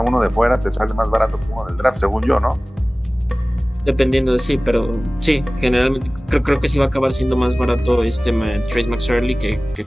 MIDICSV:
0, 0, Header, 1, 7, 480
1, 0, Start_track
1, 0, Key_signature, -3, "minor"
1, 0, Tempo, 540541
1, 540, Time_signature, 4, 2, 24, 8
1, 8660, End_track
2, 0, Start_track
2, 0, Title_t, "Kamancheh"
2, 0, Program_c, 0, 110
2, 6305, Note_on_c, 0, 74, 90
2, 6542, Note_on_c, 0, 75, 98
2, 6555, Note_off_c, 0, 74, 0
2, 7003, Note_off_c, 0, 75, 0
2, 7009, Note_on_c, 0, 77, 95
2, 7119, Note_off_c, 0, 77, 0
2, 7249, Note_on_c, 0, 74, 102
2, 7728, Note_on_c, 0, 75, 87
2, 7741, Note_off_c, 0, 74, 0
2, 7919, Note_off_c, 0, 75, 0
2, 7924, Note_on_c, 0, 75, 65
2, 7963, Note_on_c, 0, 74, 84
2, 7976, Note_off_c, 0, 75, 0
2, 8451, Note_off_c, 0, 74, 0
2, 8660, End_track
3, 0, Start_track
3, 0, Title_t, "Kalimba"
3, 0, Program_c, 1, 108
3, 6300, Note_on_c, 1, 67, 74
3, 6530, Note_off_c, 1, 67, 0
3, 6535, Note_on_c, 1, 63, 71
3, 6901, Note_off_c, 1, 63, 0
3, 6916, Note_on_c, 1, 62, 94
3, 7143, Note_off_c, 1, 62, 0
3, 7157, Note_on_c, 1, 72, 73
3, 7490, Note_off_c, 1, 72, 0
3, 7496, Note_on_c, 1, 67, 73
3, 7728, Note_off_c, 1, 67, 0
3, 7739, Note_on_c, 1, 63, 82
3, 8103, Note_off_c, 1, 63, 0
3, 8119, Note_on_c, 1, 62, 101
3, 8344, Note_off_c, 1, 62, 0
3, 8357, Note_on_c, 1, 72, 69
3, 8660, Note_off_c, 1, 72, 0
3, 8660, End_track
4, 0, Start_track
4, 0, Title_t, "Analog synth pad"
4, 0, Program_c, 2, 89
4, 0, Note_on_c, 2, 48, 78
4, 0, Note_on_c, 2, 55, 82
4, 0, Note_on_c, 2, 63, 74
4, 2455, Note_off_c, 2, 48, 0
4, 2456, Note_off_c, 2, 55, 0
4, 2459, Note_off_c, 2, 63, 0
4, 2464, Note_on_c, 2, 46, 73
4, 2757, Note_on_c, 2, 60, 70
4, 2788, Note_on_c, 2, 53, 84
4, 3457, Note_on_c, 2, 62, 65
4, 6297, Note_off_c, 2, 53, 0
4, 6301, Note_on_c, 2, 48, 78
4, 6302, Note_off_c, 2, 46, 0
4, 6302, Note_off_c, 2, 62, 0
4, 6584, Note_on_c, 2, 55, 87
4, 6988, Note_on_c, 2, 51, 76
4, 7709, Note_off_c, 2, 60, 0
4, 8660, Note_off_c, 2, 48, 0
4, 8660, Note_off_c, 2, 51, 0
4, 8660, Note_off_c, 2, 55, 0
4, 8660, End_track
5, 0, Start_track
5, 0, Title_t, "Sub bass"
5, 0, Program_c, 3, 38
5, 0, Note_on_c, 3, 31, 99
5, 1453, Note_off_c, 3, 31, 0
5, 1743, Note_on_c, 3, 36, 95
5, 2295, Note_off_c, 3, 36, 0
5, 2462, Note_on_c, 3, 34, 96
5, 3613, Note_off_c, 3, 34, 0
5, 3661, Note_on_c, 3, 29, 99
5, 5293, Note_off_c, 3, 29, 0
5, 5581, Note_on_c, 3, 34, 90
5, 6134, Note_off_c, 3, 34, 0
5, 6303, Note_on_c, 3, 36, 97
5, 7454, Note_off_c, 3, 36, 0
5, 7501, Note_on_c, 3, 31, 100
5, 8660, Note_off_c, 3, 31, 0
5, 8660, End_track
6, 0, Start_track
6, 0, Title_t, "Cajon"
6, 7153, Note_on_c, 9, 38, 57
6, 7242, Note_off_c, 9, 38, 0
6, 7494, Note_on_c, 9, 38, 59
6, 7583, Note_off_c, 9, 38, 0
6, 8346, Note_on_c, 9, 38, 34
6, 8435, Note_off_c, 9, 38, 0
6, 8450, Note_on_c, 9, 36, 83
6, 8539, Note_off_c, 9, 36, 0
6, 8660, End_track
7, 0, Start_track
7, 0, Title_t, "Drums"
7, 60, Note_on_c, 9, 37, 101
7, 66, Note_on_c, 9, 82, 42
7, 149, Note_off_c, 9, 37, 0
7, 154, Note_off_c, 9, 82, 0
7, 300, Note_on_c, 9, 82, 67
7, 389, Note_off_c, 9, 82, 0
7, 443, Note_on_c, 9, 82, 29
7, 532, Note_off_c, 9, 82, 0
7, 541, Note_on_c, 9, 82, 41
7, 630, Note_off_c, 9, 82, 0
7, 784, Note_on_c, 9, 82, 74
7, 873, Note_off_c, 9, 82, 0
7, 923, Note_on_c, 9, 82, 32
7, 1012, Note_off_c, 9, 82, 0
7, 1018, Note_on_c, 9, 37, 96
7, 1024, Note_on_c, 9, 82, 41
7, 1107, Note_off_c, 9, 37, 0
7, 1113, Note_off_c, 9, 82, 0
7, 1262, Note_on_c, 9, 36, 61
7, 1265, Note_on_c, 9, 82, 75
7, 1351, Note_off_c, 9, 36, 0
7, 1353, Note_off_c, 9, 82, 0
7, 1406, Note_on_c, 9, 82, 32
7, 1494, Note_off_c, 9, 82, 0
7, 1502, Note_on_c, 9, 36, 94
7, 1506, Note_on_c, 9, 82, 40
7, 1591, Note_off_c, 9, 36, 0
7, 1595, Note_off_c, 9, 82, 0
7, 1641, Note_on_c, 9, 82, 30
7, 1729, Note_off_c, 9, 82, 0
7, 1742, Note_on_c, 9, 36, 100
7, 1742, Note_on_c, 9, 82, 79
7, 1831, Note_off_c, 9, 36, 0
7, 1831, Note_off_c, 9, 82, 0
7, 1879, Note_on_c, 9, 82, 33
7, 1968, Note_off_c, 9, 82, 0
7, 1977, Note_on_c, 9, 37, 100
7, 1983, Note_on_c, 9, 82, 42
7, 2066, Note_off_c, 9, 37, 0
7, 2072, Note_off_c, 9, 82, 0
7, 2222, Note_on_c, 9, 36, 54
7, 2224, Note_on_c, 9, 82, 75
7, 2311, Note_off_c, 9, 36, 0
7, 2313, Note_off_c, 9, 82, 0
7, 2361, Note_on_c, 9, 82, 30
7, 2450, Note_off_c, 9, 82, 0
7, 2462, Note_on_c, 9, 36, 110
7, 2463, Note_on_c, 9, 82, 41
7, 2551, Note_off_c, 9, 36, 0
7, 2552, Note_off_c, 9, 82, 0
7, 2703, Note_on_c, 9, 82, 82
7, 2792, Note_off_c, 9, 82, 0
7, 2843, Note_on_c, 9, 82, 32
7, 2931, Note_off_c, 9, 82, 0
7, 2940, Note_on_c, 9, 37, 91
7, 2945, Note_on_c, 9, 82, 42
7, 3029, Note_off_c, 9, 37, 0
7, 3034, Note_off_c, 9, 82, 0
7, 3182, Note_on_c, 9, 36, 65
7, 3186, Note_on_c, 9, 82, 80
7, 3271, Note_off_c, 9, 36, 0
7, 3274, Note_off_c, 9, 82, 0
7, 3323, Note_on_c, 9, 82, 31
7, 3411, Note_off_c, 9, 82, 0
7, 3427, Note_on_c, 9, 82, 43
7, 3516, Note_off_c, 9, 82, 0
7, 3563, Note_on_c, 9, 82, 31
7, 3652, Note_off_c, 9, 82, 0
7, 3661, Note_on_c, 9, 36, 110
7, 3663, Note_on_c, 9, 82, 74
7, 3750, Note_off_c, 9, 36, 0
7, 3752, Note_off_c, 9, 82, 0
7, 3802, Note_on_c, 9, 82, 31
7, 3891, Note_off_c, 9, 82, 0
7, 3898, Note_on_c, 9, 37, 97
7, 3904, Note_on_c, 9, 82, 46
7, 3987, Note_off_c, 9, 37, 0
7, 3992, Note_off_c, 9, 82, 0
7, 4142, Note_on_c, 9, 82, 72
7, 4230, Note_off_c, 9, 82, 0
7, 4278, Note_on_c, 9, 82, 30
7, 4367, Note_off_c, 9, 82, 0
7, 4380, Note_on_c, 9, 82, 39
7, 4469, Note_off_c, 9, 82, 0
7, 4619, Note_on_c, 9, 82, 75
7, 4708, Note_off_c, 9, 82, 0
7, 4759, Note_on_c, 9, 82, 34
7, 4848, Note_off_c, 9, 82, 0
7, 4857, Note_on_c, 9, 37, 87
7, 4862, Note_on_c, 9, 82, 44
7, 4945, Note_off_c, 9, 37, 0
7, 4951, Note_off_c, 9, 82, 0
7, 5101, Note_on_c, 9, 82, 72
7, 5102, Note_on_c, 9, 36, 58
7, 5190, Note_off_c, 9, 36, 0
7, 5190, Note_off_c, 9, 82, 0
7, 5240, Note_on_c, 9, 82, 28
7, 5329, Note_off_c, 9, 82, 0
7, 5341, Note_on_c, 9, 36, 103
7, 5344, Note_on_c, 9, 82, 41
7, 5430, Note_off_c, 9, 36, 0
7, 5433, Note_off_c, 9, 82, 0
7, 5480, Note_on_c, 9, 82, 30
7, 5568, Note_off_c, 9, 82, 0
7, 5581, Note_on_c, 9, 36, 106
7, 5582, Note_on_c, 9, 82, 76
7, 5670, Note_off_c, 9, 36, 0
7, 5671, Note_off_c, 9, 82, 0
7, 5721, Note_on_c, 9, 82, 34
7, 5810, Note_off_c, 9, 82, 0
7, 5821, Note_on_c, 9, 37, 93
7, 5826, Note_on_c, 9, 82, 43
7, 5909, Note_off_c, 9, 37, 0
7, 5915, Note_off_c, 9, 82, 0
7, 5962, Note_on_c, 9, 82, 30
7, 6051, Note_off_c, 9, 82, 0
7, 6062, Note_on_c, 9, 36, 57
7, 6062, Note_on_c, 9, 82, 73
7, 6151, Note_off_c, 9, 36, 0
7, 6151, Note_off_c, 9, 82, 0
7, 6201, Note_on_c, 9, 82, 29
7, 6289, Note_off_c, 9, 82, 0
7, 6303, Note_on_c, 9, 36, 111
7, 6304, Note_on_c, 9, 82, 41
7, 6392, Note_off_c, 9, 36, 0
7, 6393, Note_off_c, 9, 82, 0
7, 6542, Note_on_c, 9, 82, 74
7, 6631, Note_off_c, 9, 82, 0
7, 6678, Note_on_c, 9, 82, 33
7, 6767, Note_off_c, 9, 82, 0
7, 6778, Note_on_c, 9, 37, 84
7, 6784, Note_on_c, 9, 82, 39
7, 6867, Note_off_c, 9, 37, 0
7, 6873, Note_off_c, 9, 82, 0
7, 7022, Note_on_c, 9, 36, 58
7, 7026, Note_on_c, 9, 82, 74
7, 7111, Note_off_c, 9, 36, 0
7, 7114, Note_off_c, 9, 82, 0
7, 7161, Note_on_c, 9, 82, 30
7, 7250, Note_off_c, 9, 82, 0
7, 7268, Note_on_c, 9, 82, 41
7, 7357, Note_off_c, 9, 82, 0
7, 7404, Note_on_c, 9, 82, 31
7, 7493, Note_off_c, 9, 82, 0
7, 7501, Note_on_c, 9, 36, 102
7, 7508, Note_on_c, 9, 82, 76
7, 7590, Note_off_c, 9, 36, 0
7, 7597, Note_off_c, 9, 82, 0
7, 7645, Note_on_c, 9, 82, 31
7, 7734, Note_off_c, 9, 82, 0
7, 7742, Note_on_c, 9, 37, 93
7, 7748, Note_on_c, 9, 82, 45
7, 7831, Note_off_c, 9, 37, 0
7, 7837, Note_off_c, 9, 82, 0
7, 7985, Note_on_c, 9, 82, 76
7, 8074, Note_off_c, 9, 82, 0
7, 8121, Note_on_c, 9, 82, 29
7, 8210, Note_off_c, 9, 82, 0
7, 8221, Note_on_c, 9, 82, 41
7, 8310, Note_off_c, 9, 82, 0
7, 8462, Note_on_c, 9, 82, 70
7, 8551, Note_off_c, 9, 82, 0
7, 8600, Note_on_c, 9, 82, 30
7, 8660, Note_off_c, 9, 82, 0
7, 8660, End_track
0, 0, End_of_file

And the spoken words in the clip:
uno de fuera te sale más barato que uno del draft, según yo, ¿no? Dependiendo de sí, pero sí, generalmente creo, creo que sí va a acabar siendo más barato este Trace McSorley que, que